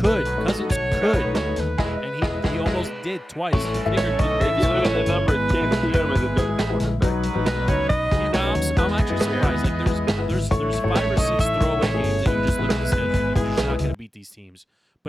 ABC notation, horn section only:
X:1
M:4/4
L:1/8
Q:1/4=138
K:E
V:1 name="Horn section"
z [F,DB] [B,Ad] [A,Fc]2 [F,DB]2 z | [G,EB] z [B,Gd] [G,E] [G,EB] z3 | [E,CA]6- [E,CA] z | [G,EB]6- [G,EB] z |
[F,DB]6- [F,DB] z | [B,Gd]6- [B,Gd] z | [A,Ec]6- [A,Ec] z | [G,EB]6- [G,EB] z |]